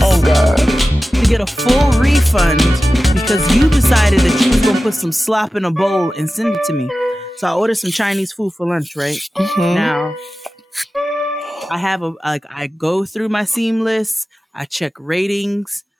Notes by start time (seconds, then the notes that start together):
0.00 F#3, kick
0.11 D3, kick, closed hi-hat
0.23 D2 D3, snare
0.35 closed hi-hat
0.46 C#3, closed hi-hat
0.57 B1, snare, closed hi-hat
0.68 D1 D3, snare
0.79 D1, clap, closed hi-hat
0.90 D2
1.02 closed hi-hat
1.13 B1, snare
1.25 D2, kick, closed hi-hat
1.47 closed hi-hat
1.58 D3, closed hi-hat
1.69 D1, snare, clap, closed hi-hat
1.81 kick
1.92 kick, closed hi-hat
2.03 D2, snare
2.15 F#3, closed hi-hat
2.26 closed hi-hat
2.37 D1 D3, closed hi-hat
2.49 B1
2.59 B1, snare, clap, closed hi-hat
2.71 F#3
2.82 B1 D4, closed hi-hat
2.94 C#3, snare
3.04 D2 F#3, kick, closed hi-hat
3.16 A3, closed hi-hat
3.27 F#3, closed hi-hat
3.38 D1 D3
3.50 D1 D3, snare, clap, closed hi-hat
3.61 F#3, kick
3.72 D3, kick, closed hi-hat
3.83 D2 D3, snare
3.96 closed hi-hat
4.06 C#3, closed hi-hat
4.17 B1 F#3, snare, closed hi-hat
4.29 D3, snare, closed hi-hat
4.40 snare, clap, closed hi-hat
4.51 D1 C#3, snare, closed hi-hat
4.63 A3, snare, closed hi-hat
4.74 F#3, snare
5.76 D5
6.43 D5
6.55 D5
6.88 B4
6.99 B4
9.37 D5
9.82 B4
9.93 B4
10.95 D5